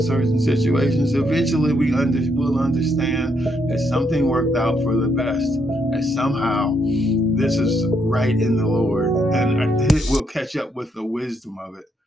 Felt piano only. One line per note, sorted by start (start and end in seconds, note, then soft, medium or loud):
0.00 0.45 A4 medium
0.47 0.71 A4 medium
0.73 1.19 B4 medium
1.21 1.45 C#5 medium
3.46 3.69 D#5 medium
3.70 3.94 C#5 medium
3.95 4.42 B4 loud
4.45 4.68 B4 medium
4.69 5.16 C#5 medium
5.18 5.65 D#5 medium
5.69 5.92 E5 medium
7.43 7.66 C#5 medium
7.66 7.90 B4 medium
7.92 8.38 A4 medium
8.40 8.64 A4 medium
8.66 9.13 B4 medium
9.15 9.39 C#5 medium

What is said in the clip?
certain situations, eventually we under, will understand that something worked out for the best, that somehow this is right in the Lord, and we'll catch up with the wisdom of it.